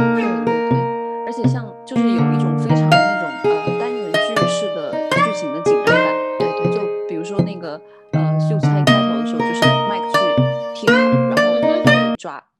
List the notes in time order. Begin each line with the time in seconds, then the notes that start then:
Already playing: C3 A#3 D#4 A#4
0.24 G#4
0.47 A#4
0.71 C3
1.44 C3
1.96 A#3
2.18 D3
2.69 D#3
2.92 F3 D#4 F5
3.44 G#4
3.67 F3
4.14 D#5
4.36 D5
4.41 F3
4.93 D#4
5.11 D5
5.16 F3
5.66 G#4
5.87 F3 D#4 C5
6.40 G#4
6.64 F3
7.39 F3
8.13 D#3
8.63 D3
8.87 C3 A#3 D#5
9.39 A#4
9.62 C3 D#5
10.14 D5
10.37 C3
10.87 A#3 C5
11.12 C3
11.37 D5
11.62 D#4
11.84 C3 A#3 D#5